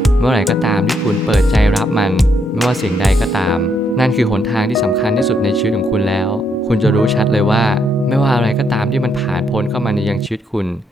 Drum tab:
HH |x-x-x-o-x-x-x-o-|----------------|----------------|
CP |----x-------x---|----------------|----------------|
BD |o-----oo--o---o-|----------------|----------------|